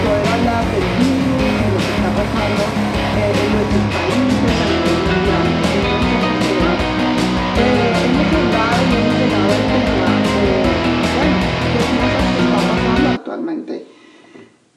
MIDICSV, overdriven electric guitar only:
0, 0, Header, 1, 2, 480
1, 0, Start_track
1, 0, Tempo, 385109
1, 1745, Time_signature, 4, 2, 24, 8
1, 16423, End_track
2, 0, Start_track
2, 0, Title_t, "Overdriven electric guitar"
2, 0, Program_c, 0, 29
2, 65, Note_on_c, 0, 42, 73
2, 70, Note_on_c, 0, 49, 80
2, 279, Note_off_c, 0, 42, 0
2, 286, Note_off_c, 0, 49, 0
2, 294, Note_on_c, 0, 42, 86
2, 302, Note_on_c, 0, 49, 97
2, 310, Note_on_c, 0, 54, 93
2, 512, Note_off_c, 0, 42, 0
2, 515, Note_off_c, 0, 49, 0
2, 527, Note_on_c, 0, 42, 79
2, 530, Note_on_c, 0, 49, 69
2, 535, Note_off_c, 0, 54, 0
2, 753, Note_off_c, 0, 42, 0
2, 755, Note_off_c, 0, 49, 0
2, 768, Note_on_c, 0, 42, 72
2, 773, Note_on_c, 0, 49, 83
2, 982, Note_off_c, 0, 42, 0
2, 996, Note_off_c, 0, 49, 0
2, 997, Note_on_c, 0, 42, 90
2, 1009, Note_on_c, 0, 49, 100
2, 1018, Note_on_c, 0, 54, 116
2, 1237, Note_off_c, 0, 42, 0
2, 1240, Note_off_c, 0, 49, 0
2, 1247, Note_off_c, 0, 54, 0
2, 1249, Note_on_c, 0, 42, 72
2, 1255, Note_on_c, 0, 49, 83
2, 1473, Note_off_c, 0, 42, 0
2, 1476, Note_off_c, 0, 49, 0
2, 1490, Note_on_c, 0, 42, 81
2, 1496, Note_on_c, 0, 49, 82
2, 1713, Note_off_c, 0, 42, 0
2, 1716, Note_off_c, 0, 49, 0
2, 1724, Note_on_c, 0, 37, 88
2, 1741, Note_on_c, 0, 44, 90
2, 1744, Note_on_c, 0, 49, 100
2, 1959, Note_off_c, 0, 37, 0
2, 1968, Note_off_c, 0, 44, 0
2, 1969, Note_off_c, 0, 49, 0
2, 1974, Note_on_c, 0, 37, 73
2, 1981, Note_on_c, 0, 44, 86
2, 2194, Note_off_c, 0, 37, 0
2, 2198, Note_off_c, 0, 44, 0
2, 2217, Note_on_c, 0, 37, 84
2, 2220, Note_on_c, 0, 44, 94
2, 2228, Note_on_c, 0, 49, 85
2, 2445, Note_off_c, 0, 37, 0
2, 2446, Note_off_c, 0, 44, 0
2, 2451, Note_off_c, 0, 49, 0
2, 2465, Note_on_c, 0, 37, 73
2, 2471, Note_on_c, 0, 44, 78
2, 2679, Note_off_c, 0, 37, 0
2, 2682, Note_off_c, 0, 44, 0
2, 2705, Note_on_c, 0, 37, 80
2, 2708, Note_on_c, 0, 44, 84
2, 2919, Note_off_c, 0, 37, 0
2, 2920, Note_off_c, 0, 44, 0
2, 2946, Note_on_c, 0, 37, 100
2, 2956, Note_on_c, 0, 44, 104
2, 2965, Note_on_c, 0, 49, 119
2, 3169, Note_off_c, 0, 37, 0
2, 3174, Note_off_c, 0, 44, 0
2, 3178, Note_off_c, 0, 49, 0
2, 3189, Note_on_c, 0, 37, 73
2, 3194, Note_on_c, 0, 44, 87
2, 3401, Note_off_c, 0, 37, 0
2, 3404, Note_off_c, 0, 44, 0
2, 3420, Note_on_c, 0, 37, 69
2, 3424, Note_on_c, 0, 44, 84
2, 3636, Note_off_c, 0, 37, 0
2, 3638, Note_off_c, 0, 44, 0
2, 3650, Note_on_c, 0, 37, 86
2, 3653, Note_on_c, 0, 44, 92
2, 3665, Note_on_c, 0, 49, 94
2, 3881, Note_off_c, 0, 37, 0
2, 3882, Note_off_c, 0, 44, 0
2, 3888, Note_off_c, 0, 49, 0
2, 3903, Note_on_c, 0, 37, 68
2, 3907, Note_on_c, 0, 44, 80
2, 4117, Note_off_c, 0, 37, 0
2, 4120, Note_off_c, 0, 44, 0
2, 4140, Note_on_c, 0, 37, 78
2, 4155, Note_on_c, 0, 44, 86
2, 4164, Note_on_c, 0, 49, 91
2, 4366, Note_off_c, 0, 37, 0
2, 4373, Note_off_c, 0, 44, 0
2, 4377, Note_off_c, 0, 49, 0
2, 4385, Note_on_c, 0, 37, 63
2, 4394, Note_on_c, 0, 44, 77
2, 4598, Note_off_c, 0, 37, 0
2, 4603, Note_off_c, 0, 44, 0
2, 4628, Note_on_c, 0, 37, 69
2, 4637, Note_on_c, 0, 44, 84
2, 4840, Note_off_c, 0, 37, 0
2, 4844, Note_off_c, 0, 44, 0
2, 4864, Note_on_c, 0, 37, 94
2, 4868, Note_on_c, 0, 44, 105
2, 4879, Note_on_c, 0, 49, 110
2, 5088, Note_off_c, 0, 37, 0
2, 5090, Note_off_c, 0, 44, 0
2, 5095, Note_off_c, 0, 49, 0
2, 5121, Note_on_c, 0, 37, 68
2, 5128, Note_on_c, 0, 44, 77
2, 5326, Note_off_c, 0, 37, 0
2, 5330, Note_off_c, 0, 44, 0
2, 5348, Note_on_c, 0, 37, 64
2, 5352, Note_on_c, 0, 44, 81
2, 5560, Note_off_c, 0, 37, 0
2, 5562, Note_off_c, 0, 44, 0
2, 5571, Note_on_c, 0, 40, 89
2, 5582, Note_on_c, 0, 47, 103
2, 5588, Note_on_c, 0, 52, 118
2, 5790, Note_off_c, 0, 40, 0
2, 5797, Note_off_c, 0, 47, 0
2, 5805, Note_on_c, 0, 40, 89
2, 5808, Note_off_c, 0, 52, 0
2, 5812, Note_on_c, 0, 47, 87
2, 5823, Note_on_c, 0, 52, 99
2, 6026, Note_off_c, 0, 40, 0
2, 6032, Note_off_c, 0, 47, 0
2, 6041, Note_on_c, 0, 40, 91
2, 6044, Note_off_c, 0, 52, 0
2, 6047, Note_on_c, 0, 47, 96
2, 6059, Note_on_c, 0, 52, 107
2, 6268, Note_off_c, 0, 40, 0
2, 6278, Note_off_c, 0, 47, 0
2, 6282, Note_off_c, 0, 52, 0
2, 6283, Note_on_c, 0, 40, 87
2, 6293, Note_on_c, 0, 47, 89
2, 6297, Note_on_c, 0, 52, 98
2, 6510, Note_off_c, 0, 40, 0
2, 6522, Note_off_c, 0, 47, 0
2, 6524, Note_off_c, 0, 52, 0
2, 6525, Note_on_c, 0, 40, 95
2, 6537, Note_on_c, 0, 47, 105
2, 6539, Note_on_c, 0, 52, 111
2, 6743, Note_off_c, 0, 40, 0
2, 6752, Note_off_c, 0, 47, 0
2, 6757, Note_on_c, 0, 40, 93
2, 6760, Note_off_c, 0, 52, 0
2, 6767, Note_on_c, 0, 47, 98
2, 6775, Note_on_c, 0, 52, 99
2, 6981, Note_off_c, 0, 40, 0
2, 6989, Note_off_c, 0, 47, 0
2, 6996, Note_off_c, 0, 52, 0
2, 6996, Note_on_c, 0, 40, 94
2, 7004, Note_on_c, 0, 47, 108
2, 7011, Note_on_c, 0, 52, 104
2, 7233, Note_off_c, 0, 40, 0
2, 7243, Note_off_c, 0, 47, 0
2, 7247, Note_off_c, 0, 52, 0
2, 7248, Note_on_c, 0, 40, 89
2, 7258, Note_on_c, 0, 47, 88
2, 7262, Note_on_c, 0, 52, 107
2, 7472, Note_off_c, 0, 47, 0
2, 7479, Note_off_c, 0, 40, 0
2, 7487, Note_off_c, 0, 52, 0
2, 7487, Note_on_c, 0, 47, 98
2, 7503, Note_on_c, 0, 54, 116
2, 7504, Note_on_c, 0, 59, 101
2, 7728, Note_off_c, 0, 47, 0
2, 7733, Note_off_c, 0, 54, 0
2, 7740, Note_off_c, 0, 59, 0
2, 7743, Note_on_c, 0, 47, 91
2, 7748, Note_on_c, 0, 54, 99
2, 7754, Note_on_c, 0, 59, 99
2, 7967, Note_off_c, 0, 47, 0
2, 7973, Note_off_c, 0, 54, 0
2, 7980, Note_off_c, 0, 59, 0
2, 7982, Note_on_c, 0, 47, 89
2, 7988, Note_on_c, 0, 54, 107
2, 7995, Note_on_c, 0, 59, 102
2, 8216, Note_off_c, 0, 47, 0
2, 8220, Note_off_c, 0, 54, 0
2, 8222, Note_off_c, 0, 59, 0
2, 8230, Note_on_c, 0, 47, 93
2, 8235, Note_on_c, 0, 54, 97
2, 8237, Note_on_c, 0, 59, 94
2, 8454, Note_off_c, 0, 47, 0
2, 8458, Note_off_c, 0, 54, 0
2, 8465, Note_off_c, 0, 59, 0
2, 8469, Note_on_c, 0, 47, 92
2, 8473, Note_on_c, 0, 54, 99
2, 8480, Note_on_c, 0, 59, 116
2, 8689, Note_off_c, 0, 47, 0
2, 8697, Note_off_c, 0, 54, 0
2, 8704, Note_off_c, 0, 59, 0
2, 8704, Note_on_c, 0, 47, 94
2, 8712, Note_on_c, 0, 54, 94
2, 8719, Note_on_c, 0, 59, 113
2, 8931, Note_off_c, 0, 47, 0
2, 8944, Note_off_c, 0, 54, 0
2, 8946, Note_on_c, 0, 47, 97
2, 8950, Note_off_c, 0, 59, 0
2, 8959, Note_on_c, 0, 54, 103
2, 8964, Note_on_c, 0, 59, 104
2, 9163, Note_off_c, 0, 47, 0
2, 9171, Note_off_c, 0, 54, 0
2, 9178, Note_on_c, 0, 47, 91
2, 9179, Note_off_c, 0, 59, 0
2, 9185, Note_on_c, 0, 54, 94
2, 9194, Note_on_c, 0, 59, 101
2, 9405, Note_off_c, 0, 47, 0
2, 9409, Note_off_c, 0, 54, 0
2, 9413, Note_off_c, 0, 59, 0
2, 9419, Note_on_c, 0, 37, 92
2, 9427, Note_on_c, 0, 44, 111
2, 9433, Note_on_c, 0, 49, 107
2, 9636, Note_off_c, 0, 37, 0
2, 9651, Note_off_c, 0, 44, 0
2, 9651, Note_on_c, 0, 37, 95
2, 9652, Note_off_c, 0, 49, 0
2, 9666, Note_on_c, 0, 44, 98
2, 9667, Note_on_c, 0, 49, 107
2, 9877, Note_off_c, 0, 37, 0
2, 9885, Note_off_c, 0, 44, 0
2, 9890, Note_off_c, 0, 49, 0
2, 9892, Note_on_c, 0, 37, 99
2, 9900, Note_on_c, 0, 44, 106
2, 9905, Note_on_c, 0, 49, 98
2, 10126, Note_off_c, 0, 37, 0
2, 10131, Note_off_c, 0, 44, 0
2, 10141, Note_off_c, 0, 49, 0
2, 10141, Note_on_c, 0, 37, 87
2, 10146, Note_on_c, 0, 44, 96
2, 10156, Note_on_c, 0, 49, 104
2, 10360, Note_off_c, 0, 37, 0
2, 10365, Note_off_c, 0, 44, 0
2, 10369, Note_off_c, 0, 49, 0
2, 10375, Note_on_c, 0, 37, 108
2, 10380, Note_on_c, 0, 44, 102
2, 10384, Note_on_c, 0, 49, 105
2, 10590, Note_off_c, 0, 37, 0
2, 10604, Note_off_c, 0, 44, 0
2, 10604, Note_off_c, 0, 49, 0
2, 10605, Note_on_c, 0, 37, 97
2, 10619, Note_on_c, 0, 44, 100
2, 10619, Note_on_c, 0, 49, 106
2, 10836, Note_off_c, 0, 37, 0
2, 10844, Note_off_c, 0, 44, 0
2, 10851, Note_off_c, 0, 49, 0
2, 10851, Note_on_c, 0, 37, 96
2, 10859, Note_on_c, 0, 44, 107
2, 10866, Note_on_c, 0, 49, 107
2, 11083, Note_off_c, 0, 37, 0
2, 11084, Note_off_c, 0, 44, 0
2, 11091, Note_off_c, 0, 49, 0
2, 11099, Note_on_c, 0, 44, 104
2, 11104, Note_on_c, 0, 51, 119
2, 11109, Note_on_c, 0, 56, 114
2, 11314, Note_off_c, 0, 44, 0
2, 11322, Note_off_c, 0, 51, 0
2, 11329, Note_on_c, 0, 44, 104
2, 11337, Note_on_c, 0, 51, 108
2, 11342, Note_off_c, 0, 56, 0
2, 11347, Note_on_c, 0, 56, 101
2, 11557, Note_off_c, 0, 44, 0
2, 11560, Note_off_c, 0, 51, 0
2, 11572, Note_on_c, 0, 44, 90
2, 11575, Note_on_c, 0, 51, 93
2, 11580, Note_off_c, 0, 56, 0
2, 11585, Note_on_c, 0, 56, 98
2, 11795, Note_off_c, 0, 44, 0
2, 11807, Note_off_c, 0, 51, 0
2, 11810, Note_on_c, 0, 44, 98
2, 11819, Note_off_c, 0, 56, 0
2, 11822, Note_on_c, 0, 51, 104
2, 11824, Note_on_c, 0, 56, 103
2, 12035, Note_off_c, 0, 44, 0
2, 12050, Note_off_c, 0, 51, 0
2, 12050, Note_on_c, 0, 44, 88
2, 12058, Note_off_c, 0, 56, 0
2, 12063, Note_on_c, 0, 56, 100
2, 12065, Note_on_c, 0, 51, 95
2, 12281, Note_off_c, 0, 44, 0
2, 12289, Note_off_c, 0, 51, 0
2, 12296, Note_off_c, 0, 56, 0
2, 12296, Note_on_c, 0, 44, 101
2, 12304, Note_on_c, 0, 51, 95
2, 12311, Note_on_c, 0, 56, 95
2, 12519, Note_off_c, 0, 44, 0
2, 12522, Note_off_c, 0, 51, 0
2, 12525, Note_off_c, 0, 56, 0
2, 12534, Note_on_c, 0, 44, 91
2, 12537, Note_on_c, 0, 51, 101
2, 12540, Note_on_c, 0, 56, 105
2, 12763, Note_off_c, 0, 44, 0
2, 12770, Note_off_c, 0, 51, 0
2, 12778, Note_on_c, 0, 44, 90
2, 12785, Note_on_c, 0, 51, 95
2, 12786, Note_off_c, 0, 56, 0
2, 12801, Note_on_c, 0, 56, 110
2, 13011, Note_off_c, 0, 44, 0
2, 13016, Note_off_c, 0, 51, 0
2, 13025, Note_off_c, 0, 56, 0
2, 13026, Note_on_c, 0, 44, 88
2, 13031, Note_on_c, 0, 51, 90
2, 13040, Note_on_c, 0, 56, 92
2, 13249, Note_off_c, 0, 44, 0
2, 13254, Note_off_c, 0, 51, 0
2, 13254, Note_on_c, 0, 40, 107
2, 13259, Note_off_c, 0, 56, 0
2, 13268, Note_on_c, 0, 47, 101
2, 13271, Note_on_c, 0, 52, 118
2, 13487, Note_off_c, 0, 40, 0
2, 13493, Note_off_c, 0, 47, 0
2, 13502, Note_on_c, 0, 40, 91
2, 13503, Note_off_c, 0, 52, 0
2, 13508, Note_on_c, 0, 47, 94
2, 13518, Note_on_c, 0, 52, 88
2, 13724, Note_off_c, 0, 40, 0
2, 13735, Note_off_c, 0, 47, 0
2, 13737, Note_off_c, 0, 52, 0
2, 13739, Note_on_c, 0, 40, 89
2, 13750, Note_on_c, 0, 47, 93
2, 13752, Note_on_c, 0, 52, 101
2, 13966, Note_off_c, 0, 40, 0
2, 13969, Note_off_c, 0, 47, 0
2, 13981, Note_on_c, 0, 40, 95
2, 13982, Note_off_c, 0, 52, 0
2, 13984, Note_on_c, 0, 47, 82
2, 13997, Note_on_c, 0, 52, 104
2, 14206, Note_off_c, 0, 40, 0
2, 14217, Note_off_c, 0, 47, 0
2, 14221, Note_on_c, 0, 40, 99
2, 14224, Note_off_c, 0, 52, 0
2, 14232, Note_on_c, 0, 47, 104
2, 14239, Note_on_c, 0, 52, 118
2, 14437, Note_off_c, 0, 40, 0
2, 14447, Note_off_c, 0, 47, 0
2, 14452, Note_on_c, 0, 40, 95
2, 14455, Note_off_c, 0, 52, 0
2, 14462, Note_on_c, 0, 47, 111
2, 14470, Note_on_c, 0, 52, 105
2, 14681, Note_off_c, 0, 40, 0
2, 14686, Note_off_c, 0, 47, 0
2, 14696, Note_on_c, 0, 40, 98
2, 14700, Note_off_c, 0, 52, 0
2, 14701, Note_on_c, 0, 47, 98
2, 14715, Note_on_c, 0, 52, 99
2, 14927, Note_off_c, 0, 40, 0
2, 14939, Note_off_c, 0, 47, 0
2, 14941, Note_on_c, 0, 40, 88
2, 14943, Note_off_c, 0, 52, 0
2, 14954, Note_on_c, 0, 47, 93
2, 14958, Note_on_c, 0, 52, 107
2, 15170, Note_off_c, 0, 40, 0
2, 15177, Note_off_c, 0, 47, 0
2, 15178, Note_off_c, 0, 52, 0
2, 15202, Note_on_c, 0, 47, 101
2, 15203, Note_on_c, 0, 54, 100
2, 15211, Note_on_c, 0, 59, 109
2, 15414, Note_off_c, 0, 47, 0
2, 15423, Note_off_c, 0, 54, 0
2, 15429, Note_off_c, 0, 59, 0
2, 15429, Note_on_c, 0, 47, 86
2, 15438, Note_on_c, 0, 54, 92
2, 15444, Note_on_c, 0, 59, 96
2, 15661, Note_off_c, 0, 47, 0
2, 15671, Note_off_c, 0, 54, 0
2, 15676, Note_on_c, 0, 47, 94
2, 15679, Note_off_c, 0, 59, 0
2, 15686, Note_on_c, 0, 54, 100
2, 15694, Note_on_c, 0, 59, 107
2, 15902, Note_off_c, 0, 47, 0
2, 15914, Note_off_c, 0, 54, 0
2, 15916, Note_off_c, 0, 59, 0
2, 15917, Note_on_c, 0, 47, 87
2, 15929, Note_on_c, 0, 54, 92
2, 15931, Note_on_c, 0, 59, 91
2, 16145, Note_off_c, 0, 47, 0
2, 16155, Note_off_c, 0, 54, 0
2, 16160, Note_on_c, 0, 47, 102
2, 16161, Note_off_c, 0, 59, 0
2, 16170, Note_on_c, 0, 54, 102
2, 16176, Note_on_c, 0, 59, 115
2, 16388, Note_off_c, 0, 47, 0
2, 16401, Note_off_c, 0, 54, 0
2, 16405, Note_off_c, 0, 59, 0
2, 16423, End_track
0, 0, End_of_file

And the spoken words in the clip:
poder hablar del virus y lo que está pasando eh, en nuestros países, a nivel mundial, en nuestra sociedad. Eh, hemos hablado y hemos llegado al tema de, bueno, ¿qué piensas que está pasando actualmente?